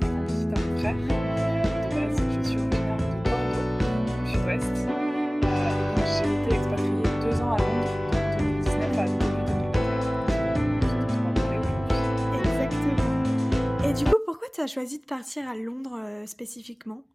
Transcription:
Already playing: B2 B3 E4 G#4
0.02 E2 B3 E4 G#4, kick, closed hi-hat
0.28 E2 A3, closed hi-hat
0.55 E2 B3 E4 G#4, kick, snare, closed hi-hat
0.83 G#1, closed hi-hat, floor tom
1.09 A1 A2 E3 A3 C4 E4 A4, kick, closed hi-hat
1.36 A1 A3 C4 E4, closed hi-hat
1.63 A1 E3 A3 C4 E4 A4, kick, snare, closed hi-hat
1.91 A1 A3 C4 D4 E4, closed hi-hat
2.17 A1 C4 E4 B4, kick, closed hi-hat
2.44 A1, closed hi-hat
2.58 closed hi-hat
2.71 A1 E3 A3 C4 E4 A4, kick, snare, closed hi-hat
2.98 A1 A3 C4 E4, closed hi-hat, floor tom
3.25 B1 B2 F#3 A3 B3 D4 F#4 A4, kick, closed hi-hat
3.52 B1 A3 D4 F#4, closed hi-hat
3.79 B1 F#3 A3 B3 D4 F#4 B4, kick, snare, closed hi-hat
4.06 B1 A3 B3 D4 F#4, closed hi-hat
4.33 B1 B3 D4 A4, kick, closed hi-hat
4.61 B1, closed hi-hat
4.75 closed hi-hat
4.87 F#3 A3 B3 D4 F#4
5.15 A3 D4 F#4
5.42 G1 G2 D3 G3 B3 D4 F#4 G4 B4, kick, crash
5.56 closed hi-hat
5.69 B3 D4 F#4, closed hi-hat
5.96 G1 D4 E4 F#4 G4 B4, kick, snare, closed hi-hat
6.22 G1 B3 D4 F#4, closed hi-hat
6.45 C4
6.50 G1 G3 B3 D4 F#4 G4 B4, kick, closed hi-hat
6.77 G2 B3 D4 F#4, closed hi-hat
7.04 G1 G3 B3 D4 F#4 G4 A4, kick, snare, closed hi-hat
7.31 F#1 B3 D4 F#4, closed hi-hat, floor tom
7.58 G1 G2 D3 G3 B3 D4 F#4 G4 B4, kick, closed hi-hat
7.85 B3 D4 F#4, closed hi-hat
8.12 G1 G3 D4 E4 F#4 B4, kick, snare, closed hi-hat
8.39 G1 D4, closed hi-hat, floor tom
8.66 G1 G3 B3 D4 F#4 G4 B4, kick, closed hi-hat
8.80 snare
8.93 G2 B3 D4 F#4, closed hi-hat
9.07 closed hi-hat
9.20 G1 G3 B3 D4 F#4 G4 D5, kick, snare, closed hi-hat
9.46 G1 B3 D4 F#4, closed hi-hat, floor tom
9.73 A1 A2 E3 B3 C4 E4 A4 B4, kick, closed hi-hat
10.00 B3 C4 E4, closed hi-hat
10.28 A1 C3 E4 A4 B4, kick, snare, closed hi-hat
10.55 A1 D4, closed hi-hat, floor tom
10.81 A1 A2 E3 B3 C4 E4 A4 D5, kick, closed hi-hat
11.08 A2 B3 C4 E4, closed hi-hat
11.35 A1 E3 B3 C4 E4 A4 C5, kick, snare, closed hi-hat
11.62 G1 B3 C4 E4, closed hi-hat, floor tom
11.89 A1 A2 E3 B3 C4 E4 A4 B4, kick, closed hi-hat
12.04 closed hi-hat
12.16 B3 C4 E4, closed hi-hat
12.38 F#4
12.43 A1 C4 E4 A4 B4, kick, snare, closed hi-hat
12.70 A1 B3 C4 D4 E4, closed hi-hat
12.97 A1 A2 E3 B3 C4 E4 A4 C5, kick, closed hi-hat
13.25 A2 B3 C4 E4, closed hi-hat
13.38 closed hi-hat
13.51 A1 E3 B3 C4 E4 A4 B4, kick, snare, closed hi-hat
13.78 A1 B3 C4 E4, closed hi-hat, floor tom
14.05 B1 B2 F3 G3 B3 D4 F4 G4 B4, kick, closed hi-hat

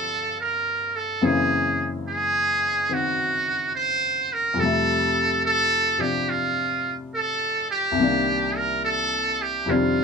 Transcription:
Already playing: G2 D3 F3 A#3 C4 F4 G4 A4 D5
0.41 A#4
0.96 A4
1.21 F#2 C#3 E3 A#3 C4 G#4
2.08 G#4
2.89 D#3 C4 F#4
2.93 F#4
3.75 C5
4.33 A#4
4.54 F2 C3
4.59 G3 A3 A4
4.65 E5
5.46 A4
5.98 C3 F3 D4 G4
6.29 F4
7.14 A4
7.71 G4
7.92 C2 C3
7.98 D#3 A#3
8.03 D4
8.57 A#4
8.85 A4
9.42 G4
9.66 F2 C3 D#3 G3 E4
9.70 C4 D4 F4

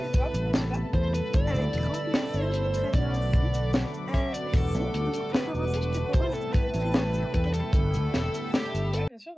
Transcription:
Already playing: C3 G3 A3 B3 E4 A4 B4 A5 B5
0.14 kick, closed hi-hat
0.34 A1, closed hi-hat, cabasa
0.53 snare, closed hi-hat, cabasa
0.74 cabasa
0.93 E2 C5, kick, closed hi-hat
1.14 B4, closed hi-hat, cabasa
1.32 G1 D3 G3 A3 B3 E4 D5 E6, kick, closed hi-hat, cabasa
1.54 D2, cabasa
1.73 E1, closed hi-hat
1.94 closed hi-hat, cabasa
2.14 snare, closed hi-hat, cabasa
2.34 G1, cabasa
2.44 C5
2.54 closed hi-hat
2.74 closed hi-hat, cabasa
2.92 B1 D3 F#3 A3 B3 F#4 D5 F#5 B5 D6, kick, closed hi-hat, cabasa
3.14 cabasa
3.34 kick, closed hi-hat
3.54 closed hi-hat, cabasa
3.73 snare, closed hi-hat, cabasa
3.94 cabasa
4.14 E5, kick, closed hi-hat
4.34 D5, closed hi-hat, cabasa
4.53 E1 D3 G3 A3 B3 F#4 A4 A5, kick, closed hi-hat, cabasa
4.74 B1, cabasa
4.94 D2, closed hi-hat
5.14 closed hi-hat, cabasa
5.33 B4, snare, closed hi-hat, cabasa
5.54 E1, cabasa
5.74 closed hi-hat
5.94 closed hi-hat, cabasa
6.12 C3 G3 A3 B3 E4 A4 C5 G5 A5 B5, kick, closed hi-hat, cabasa
6.34 A4, cabasa
6.53 B4, kick, closed hi-hat
6.74 A1, closed hi-hat, cabasa
6.94 snare, closed hi-hat, cabasa
7.14 cabasa
7.34 E2 B4, kick, closed hi-hat
7.54 A4, closed hi-hat, cabasa
7.72 G1 D3 G3 A3 B3 E4 E6, kick, closed hi-hat, cabasa
7.94 D2, closed hi-hat, cabasa
8.14 E1, snare, closed hi-hat
8.34 closed hi-hat, cabasa
8.54 G4, snare, closed hi-hat, cabasa
8.74 G1, closed hi-hat, cabasa
8.93 A4, closed hi-hat

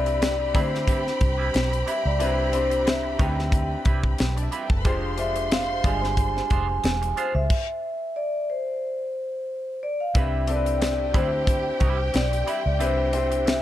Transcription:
Already playing: C2 C4 D4 E4 G4 B4 D5 B5
0.06 muted clean electric guitar stroke, closed hi-hat
0.21 muted clean electric guitar stroke, snare, closed hi-hat
0.39 muted clean electric guitar stroke
0.54 D2 G3 C4 D4 E4 G4 B4 C5, kick, closed hi-hat
0.72 muted clean electric guitar stroke, snare
0.87 G3 C4 E4 B4, kick, closed hi-hat
1.07 snare
1.20 C2, muted clean electric guitar stroke, kick, closed hi-hat
1.38 G3 C4 E4 B4
1.53 B1, muted clean electric guitar stroke, snare, closed hi-hat
1.71 muted clean electric guitar stroke, closed hi-hat
1.86 G3 C4 E4 B4 E5, closed hi-hat
2.04 C#2 D5, muted clean electric guitar stroke
2.19 C2 G3 C4 D4 E4 G4 B4 C5, closed hi-hat
2.52 C4 D4 E4 G4 C5, closed hi-hat
2.70 muted clean electric guitar stroke, closed hi-hat
2.86 E5, muted clean electric guitar stroke, snare, closed hi-hat
3.03 muted clean electric guitar stroke
3.18 D2 G3 C4 D4 D#4 E4 G4 B4 G5, kick, closed hi-hat
3.26 E4
3.37 muted clean electric guitar stroke, snare
3.52 muted clean electric guitar stroke, kick, closed hi-hat
3.71 muted clean electric guitar stroke
3.85 C2 G3 C4 E4 B4, kick, closed hi-hat
4.04 kick
4.18 B1, muted clean electric guitar stroke, snare, closed hi-hat
4.37 D4 D5, muted clean electric guitar stroke, closed hi-hat
4.45 E4 E5
4.52 G3 C4 E4 F4 B4 F5, closed hi-hat
4.61 G4 G5
4.70 F#1 A4 A5, muted clean electric guitar stroke, kick
4.77 B4 B5
4.84 F1 G#3 D4 F4 G4 C5 C6, kick, closed hi-hat
5.17 G#3 D4 F4 G4 C5 E5, closed hi-hat
5.36 muted clean electric guitar stroke, closed hi-hat
5.51 F5, muted clean electric guitar stroke, snare, closed hi-hat
5.69 muted clean electric guitar stroke
5.84 G1 G3 G#3 D4 F4 C5 G#5, kick, closed hi-hat
6.04 snare
6.17 muted clean electric guitar stroke, kick, closed hi-hat
6.36 muted clean electric guitar stroke, snare
6.50 F1 G#3 D4 F4 C5, kick, closed hi-hat
6.69 muted clean electric guitar stroke
6.84 E1, muted clean electric guitar stroke, snare, closed hi-hat
7.02 muted clean electric guitar stroke, closed hi-hat
7.17 G#3 D4 F4 C5, closed hi-hat
7.35 C#2 E5, muted clean electric guitar stroke
7.50 kick, crash
8.16 D5
8.50 C5
9.83 D5
10.00 F5
10.14 C2 G3 C4 D4 E4 G4 B4 G5, kick, closed hi-hat
10.47 C4 D4 E4 G4 A4 D5, closed hi-hat
10.56 B4
10.66 muted clean electric guitar stroke, closed hi-hat
10.81 muted clean electric guitar stroke, snare, closed hi-hat
10.99 muted clean electric guitar stroke
11.13 D2 G3 C4 D4 E4 G4 B4 C5, kick, closed hi-hat
11.47 kick, closed hi-hat
11.65 muted clean electric guitar stroke
11.80 C2 G3 C4 E4 B4, kick, closed hi-hat
11.98 muted clean electric guitar stroke
12.14 B1 D5, muted clean electric guitar stroke, snare, closed hi-hat
12.31 muted clean electric guitar stroke, closed hi-hat
12.47 G3 C4 E4 B4 E5, closed hi-hat
12.66 C#2 D5
12.79 C2 G3 C4 D4 E4 G4 B4 C5, closed hi-hat
13.12 C4 D4 E4 G4 C5, closed hi-hat
13.31 muted clean electric guitar stroke, closed hi-hat
13.46 E5, muted clean electric guitar stroke, snare, closed hi-hat

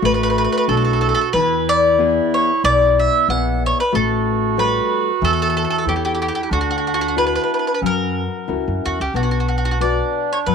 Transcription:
Already playing: F#4
0.02 A1 A3 B4
0.14 B4
0.23 B4
0.30 B4
0.38 B4
0.44 B4
0.52 B4
0.58 B4
0.68 B1 D4 E4 A4
0.77 A4
0.85 A4
0.93 A4
1.01 A4
1.09 A4
1.15 A4
1.21 A4
1.33 E2 E3 E4 B4
1.69 D5
1.98 B3 E4 G#4
2.34 C#5
2.64 B1 B2 D5
2.99 E5
3.28 A#1 B3 E4 G#4 F#5
3.66 C#5
3.80 B4
3.92 A1 A3 F#4 A4
4.57 G3 A4 B4 C#5
5.21 E2 E3 A4
5.33 A4
5.42 A4
5.50 A4
5.57 A4
5.64 A4
5.70 A4
5.78 A4
5.85 E2 E4 G4 A4 C#5
5.96 G4
6.05 G4
6.15 G4
6.22 G4
6.28 G4
6.35 G4
6.43 G4
6.50 D2 D3 D4 F#4
6.61 F#4
6.71 F#4
6.78 F#4
6.87 F#4
6.94 F#4
7.01 F#4
7.08 F#4
7.16 D4 E4 F#4 B4
7.27 B4
7.35 B4
7.43 B4
7.54 B4
7.59 B4
7.67 B4
7.74 B4
7.81 F#2 F#3 C#4
7.86 A#4
8.47 C#2 C#4 E4 F#4 A#4
8.68 F#2
8.86 E2 F#4
9.00 C#2 G4
9.14 B1 B3 D4 F#4
9.23 F#4
9.31 F#4
9.40 F#4
9.48 F#4
9.58 F#4
9.65 F#4
9.71 F#4
9.80 F#4 B4 D5
10.33 C#5
10.46 F#2 F#3 B4

